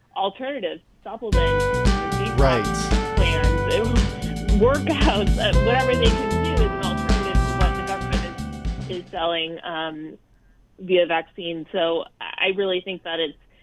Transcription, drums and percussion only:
1.32 kick, closed hi-hat, muted conga, low conga
1.47 closed hi-hat
1.58 closed hi-hat, muted conga
1.74 closed hi-hat
1.85 kick, snare, clap, muted conga, high conga
2.12 closed hi-hat, muted conga, high conga
2.26 closed hi-hat
2.38 kick, closed hi-hat, muted conga, low conga
2.52 closed hi-hat
2.64 closed hi-hat, muted conga, high conga
2.80 snare, closed hi-hat
2.91 kick, snare, clap, muted conga
3.05 closed hi-hat
3.17 kick, open hi-hat, muted conga, high conga, low conga
3.31 closed hi-hat
3.42 kick, closed hi-hat, low conga
3.57 closed hi-hat
3.70 closed hi-hat, muted conga
3.84 closed hi-hat
3.96 kick, snare, clap, muted conga, high conga
4.09 closed hi-hat
4.22 closed hi-hat, high conga
4.36 closed hi-hat
4.48 kick, closed hi-hat, low conga
4.74 closed hi-hat, high conga
4.89 closed hi-hat
5.01 kick, snare, clap, muted conga
5.15 closed hi-hat
5.27 kick, open hi-hat, muted conga, high conga, low conga
5.41 closed hi-hat
5.52 kick, closed hi-hat, muted conga, low conga
5.80 closed hi-hat
5.93 closed hi-hat
6.05 kick, snare, clap, muted conga, high conga
6.18 closed hi-hat
6.31 closed hi-hat, high conga
6.44 closed hi-hat
6.57 kick, closed hi-hat, low conga
6.83 closed hi-hat, high conga
6.97 closed hi-hat
7.09 kick, snare, clap, muted conga
7.23 closed hi-hat
7.35 kick, open hi-hat, muted conga, high conga, low conga
7.48 closed hi-hat
7.60 kick, closed hi-hat, muted conga, low conga
7.75 closed hi-hat
7.87 closed hi-hat, muted conga
8.01 closed hi-hat
8.13 kick, snare, clap, muted conga, high conga
8.38 closed hi-hat, muted conga, high conga
8.53 closed hi-hat
8.65 kick, snare, low conga
8.80 snare
8.90 snare, muted conga, high conga
9.06 snare
9.16 kick, muted conga
9.44 snare, high conga, low conga
9.58 snare

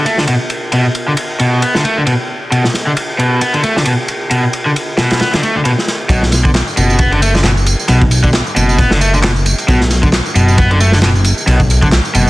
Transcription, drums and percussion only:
0.06 ride
0.18 snare
0.27 ride
0.50 ride
0.72 ride
0.95 ride
1.17 ride
1.40 ride
1.62 ride
1.75 snare
1.85 ride
2.07 ride
2.52 ride
2.64 snare
2.74 snare, ride
2.97 ride
3.19 ride
3.41 ride
3.54 ride
3.63 ride
3.77 snare
3.85 ride
4.08 ride
4.31 ride
4.53 ride
4.76 ride
4.97 snare, ride
5.11 snare, ride
5.19 snare, ride
5.33 snare, ride
5.43 ride
5.65 ride
5.78 snare
5.88 snare, ride
6.09 kick, ride, tambourine
6.23 snare
6.32 snare, ride, tambourine
6.45 kick
6.54 snare, clap, ride, tambourine
6.68 tambourine
6.77 ride, tambourine
6.90 tambourine
6.99 kick, ride, tambourine
7.12 ride
7.22 ride, tambourine
7.35 snare, tambourine
7.44 snare, clap, ride, tambourine
7.57 tambourine
7.66 ride, tambourine
7.79 tambourine
7.88 ride, tambourine
8.02 kick
8.11 ride, tambourine
8.24 kick
8.33 snare, clap, ride, tambourine
8.47 tambourine
8.56 ride, tambourine
8.69 tambourine
8.78 kick, ride, tambourine
8.91 snare
9.01 ride, tambourine
9.14 tambourine
9.23 snare, clap, ride, tambourine
9.36 tambourine
9.46 ride, tambourine
9.58 ride, tambourine
9.68 kick, ride, tambourine
9.81 snare
9.90 snare, ride, tambourine
10.03 kick, tambourine
10.13 snare, clap, ride, tambourine
10.26 tambourine
10.35 ride, tambourine
10.48 tambourine
10.58 kick, ride, tambourine
10.71 ride
10.80 ride, tambourine
10.92 snare, tambourine
11.02 snare, clap, ride, tambourine
11.15 tambourine
11.24 ride, tambourine
11.38 tambourine
11.47 ride, tambourine
11.60 kick, tambourine
11.70 ride, tambourine
11.83 kick, tambourine
11.92 snare, clap, ride, tambourine
12.05 tambourine
12.15 ride, tambourine

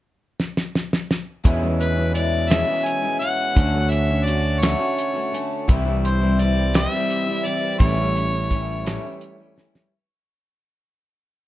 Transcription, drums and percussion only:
0.40 snare
0.57 snare
0.75 snare
0.93 snare
1.11 snare
1.45 kick, closed hi-hat
1.81 closed hi-hat
2.15 closed hi-hat
2.51 snare, closed hi-hat
2.86 closed hi-hat
3.22 closed hi-hat
3.57 kick, closed hi-hat
3.92 closed hi-hat
4.27 closed hi-hat
4.62 snare, closed hi-hat
4.99 closed hi-hat
5.34 closed hi-hat
5.69 kick, closed hi-hat
6.05 closed hi-hat
6.39 closed hi-hat
6.74 snare, closed hi-hat
7.10 closed hi-hat
7.45 closed hi-hat
7.80 kick, closed hi-hat
8.16 closed hi-hat
8.51 kick, closed hi-hat
8.86 snare, closed hi-hat
9.21 closed hi-hat
9.58 snare
9.75 snare

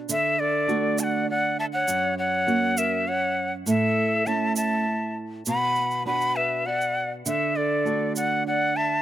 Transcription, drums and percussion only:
0.09 shaker
0.69 shaker
0.98 shaker
1.88 shaker
2.48 shaker
2.77 shaker
3.67 shaker
4.26 shaker
4.56 shaker
5.46 shaker
5.76 shaker
5.91 shaker
6.21 shaker
6.81 shaker
7.26 shaker
7.86 shaker
8.16 shaker

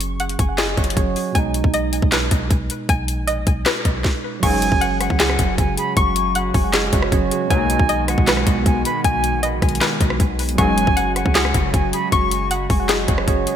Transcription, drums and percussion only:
0.01 closed hi-hat
0.20 closed hi-hat
0.29 closed hi-hat
0.39 kick, closed hi-hat
0.58 snare, clap, closed hi-hat
0.77 kick, closed hi-hat
0.84 closed hi-hat
0.90 closed hi-hat
0.97 kick, closed hi-hat
1.16 open hi-hat
1.35 kick, closed hi-hat
1.54 closed hi-hat
1.64 kick
1.74 closed hi-hat
1.93 closed hi-hat
2.02 kick
2.12 snare, clap, closed hi-hat
2.31 kick, closed hi-hat
2.51 kick, closed hi-hat
2.70 closed hi-hat
2.89 kick, closed hi-hat
3.08 closed hi-hat
3.28 closed hi-hat
3.47 kick, closed hi-hat
3.66 snare, clap, closed hi-hat
3.85 kick, closed hi-hat
4.04 kick, snare
4.43 kick, closed hi-hat, crash
4.62 closed hi-hat
4.72 kick
4.81 closed hi-hat
5.01 cross-stick, closed hi-hat
5.10 kick
5.20 snare, clap, closed hi-hat
5.29 cross-stick
5.39 kick, closed hi-hat
5.58 kick, closed hi-hat
5.78 closed hi-hat
5.97 kick, closed hi-hat
6.16 closed hi-hat
6.35 closed hi-hat
6.54 kick, open hi-hat
6.73 snare, clap, closed hi-hat
6.93 kick, closed hi-hat
7.02 cross-stick
7.12 kick, closed hi-hat
7.31 closed hi-hat
7.51 kick, closed hi-hat
7.70 closed hi-hat
7.79 kick
7.89 closed hi-hat
8.08 cross-stick, closed hi-hat
8.18 kick
8.27 snare, clap, closed hi-hat
8.37 cross-stick
8.47 kick, closed hi-hat
8.66 kick, closed hi-hat
8.85 closed hi-hat
9.04 kick, closed hi-hat
9.24 closed hi-hat
9.43 closed hi-hat
9.62 kick, cross-stick, closed hi-hat
9.69 closed hi-hat
9.75 closed hi-hat
9.81 snare, clap, closed hi-hat
10.01 kick, closed hi-hat
10.10 cross-stick
10.20 kick, closed hi-hat
10.39 closed hi-hat, open hi-hat
10.49 closed hi-hat
10.58 kick, closed hi-hat
10.78 closed hi-hat
10.87 kick
10.97 closed hi-hat
11.16 cross-stick, closed hi-hat
11.26 kick
11.35 snare, clap, closed hi-hat
11.45 cross-stick
11.54 kick, closed hi-hat
11.74 kick, closed hi-hat
11.93 closed hi-hat
12.12 kick, closed hi-hat
12.31 closed hi-hat
12.51 closed hi-hat
12.70 kick, open hi-hat
12.89 snare, clap, closed hi-hat
13.08 kick, closed hi-hat
13.18 cross-stick
13.28 kick, closed hi-hat
13.47 closed hi-hat

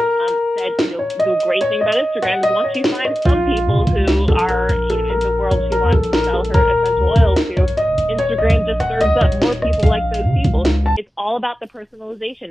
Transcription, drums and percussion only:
0.28 closed hi-hat
0.58 closed hi-hat
0.79 snare, closed hi-hat
1.10 closed hi-hat
1.20 closed hi-hat
1.40 closed hi-hat
1.61 closed hi-hat
1.92 closed hi-hat
2.23 cross-stick, closed hi-hat
2.43 closed hi-hat
2.75 closed hi-hat
2.84 snare
2.95 closed hi-hat
3.05 cross-stick
3.16 closed hi-hat
3.22 kick, closed hi-hat
3.29 closed hi-hat
3.57 closed hi-hat
3.87 kick, closed hi-hat
4.08 snare, closed hi-hat
4.28 kick
4.39 closed hi-hat
4.49 closed hi-hat
4.69 closed hi-hat
4.90 closed hi-hat
5.21 closed hi-hat
5.51 closed hi-hat
5.72 closed hi-hat
5.92 kick
6.03 closed hi-hat
6.13 snare
6.24 closed hi-hat
6.44 closed hi-hat
6.54 kick, closed hi-hat
6.86 closed hi-hat
7.16 kick, closed hi-hat
7.36 snare, closed hi-hat
7.57 kick
7.68 closed hi-hat
7.77 closed hi-hat
7.98 closed hi-hat
8.18 closed hi-hat
8.50 kick, closed hi-hat
8.80 cross-stick, closed hi-hat
9.01 closed hi-hat
9.21 kick
9.32 closed hi-hat
9.42 snare
9.53 closed hi-hat
9.62 cross-stick
9.73 closed hi-hat
9.80 closed hi-hat
9.83 kick, closed hi-hat
9.86 closed hi-hat
10.14 closed hi-hat
10.44 kick, closed hi-hat
10.65 snare, closed hi-hat

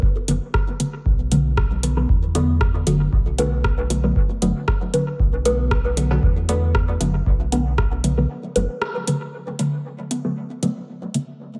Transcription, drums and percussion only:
0.02 kick
0.28 closed hi-hat
0.54 kick, cross-stick
0.80 closed hi-hat
1.06 kick
1.32 closed hi-hat
1.57 kick, cross-stick
1.83 closed hi-hat
2.09 kick
2.35 closed hi-hat
2.61 kick, cross-stick
2.87 closed hi-hat
3.13 kick
3.38 closed hi-hat
3.64 kick, cross-stick
3.90 closed hi-hat
4.16 kick
4.42 closed hi-hat
4.68 kick, cross-stick
4.94 closed hi-hat
5.20 kick
5.45 closed hi-hat
5.71 kick, cross-stick
5.97 closed hi-hat
6.23 kick
6.49 closed hi-hat
6.75 kick, cross-stick
7.01 closed hi-hat
7.26 kick
7.52 closed hi-hat
7.78 kick, cross-stick
8.04 closed hi-hat
8.56 closed hi-hat
8.82 cross-stick
9.07 closed hi-hat
9.59 closed hi-hat
10.11 closed hi-hat
10.63 closed hi-hat
11.14 closed hi-hat

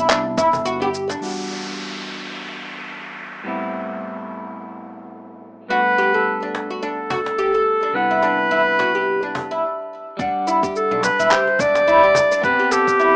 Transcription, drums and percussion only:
0.10 clap, shaker
0.38 kick, cajon slap, shaker
0.53 cajon bass, shaker
0.65 cajon slap, shaker
0.94 shaker
1.10 cajon slap, shaker
6.55 cajon slap
7.10 cajon bass
7.26 cajon slap
8.22 cajon slap
8.80 cajon slap
9.35 cajon bass, cajon slap
10.19 kick, shaker
10.47 shaker
10.63 kick, shaker
10.76 shaker
11.03 cajon slap, shaker
11.20 shaker
11.31 clap, shaker
11.47 cajon slap
11.59 cajon bass, kick, shaker
11.75 cajon slap, shaker
11.88 shaker
12.15 cajon bass, shaker
12.32 shaker
12.44 kick, shaker
12.71 cajon slap, shaker
12.87 kick, shaker
13.00 shaker

